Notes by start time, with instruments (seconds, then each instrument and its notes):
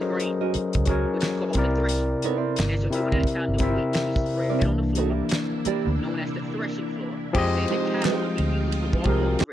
Already playing: tine electric piano F#3 C#4 G#4 A4 A#4 C5 D#5
0.20 closed hi-hat
0.41 nylon-string guitar C#4 F#4 A#4 D#5
0.54 muted fingered electric bass stroke, closed hi-hat
0.73 fingered electric bass C#2, kick, closed hi-hat
0.85 tine electric piano F#3 C#4 G#4, nylon-string guitar C#4 F#4 A#4 D#5, kick, closed hi-hat
0.90 tine electric piano A#4 C#5
1.21 snare, clap, closed hi-hat
1.53 fingered electric bass C2, tine electric piano C3 C4 E4, kick, closed hi-hat
1.58 tine electric piano A#4 D5
1.89 closed hi-hat
2.22 nylon-string guitar B3 D#4 A4 C#5, closed hi-hat
2.37 nylon-string guitar C4 E4 A#4 D5
2.56 fingered electric bass G1, snare, clap, closed hi-hat
2.90 tine electric piano C3 C4 E4 A#4, closed hi-hat
2.95 tine electric piano E5
3.12 fingered electric bass D2, nylon-string guitar C4 E4 A#4 D5, kick
3.23 muted fingered electric bass stroke, kick, closed hi-hat
3.48 fingered electric bass G1
3.58 tine electric piano C3 C4 E4 A#4, nylon-string guitar C4 E4 A#4, kick, closed hi-hat
3.62 nylon-string guitar D5, tine electric piano E5
3.93 snare, clap, closed hi-hat
4.16 kick
4.26 open hi-hat
4.50 nylon-string guitar C4 E4 A#4 D5
4.61 fingered electric bass C2, string machine C3 A#3 D4 E4, tine electric piano E3 A#3 D4, kick, closed hi-hat
4.95 nylon-string guitar A3 D#4 F#4 C#5, closed hi-hat
5.10 nylon-string guitar A#3 E4 G4 D5
5.29 muted nylon-string guitar stroke, snare, clap, closed hi-hat
5.65 nylon-string guitar A#3 E4 G4 D5, muted fingered electric bass stroke, closed hi-hat
5.87 fingered electric bass D2
7.33 fingered electric bass F2, tine electric piano F3 G#3 C4 G4, string machine F3 D#4 F4 G5, kick, crash
7.38 tine electric piano D#5
7.68 nylon-string guitar G#3 D#4 G4 C5, ride
8.02 nylon-string guitar G#3 D#4 G4 C5, snare, clap, ride
8.38 fingered electric bass D2, ride
8.72 ride
8.93 kick
9.04 fingered electric bass C2, tine electric piano F3 C4 G4 G#4, nylon-string guitar G#3 D#4 G4 C5, kick, ride
9.09 tine electric piano A#4
9.39 nylon-string guitar G#3 D#4, clap, ride